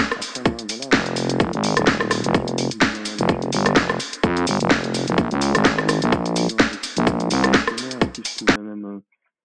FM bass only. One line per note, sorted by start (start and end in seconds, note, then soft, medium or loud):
0.93 1.38 F1 medium
1.40 1.51 F1 medium
1.53 1.75 G#1 medium
1.77 2.22 D#1 loud
2.24 2.69 F1 medium
3.18 3.51 F1 loud
3.52 3.74 G1 loud
3.76 3.98 F1 medium
4.23 4.45 F2 loud
4.47 4.58 G1 loud
4.60 5.05 F1 loud
5.07 5.16 F1 medium
5.18 5.29 A#1 medium
5.31 5.53 C#2 loud
5.55 6.00 G#1 loud
6.02 6.47 A#1 loud
6.97 7.29 A#1 loud
7.30 7.52 C2 loud
8.49 8.56 A#1 loud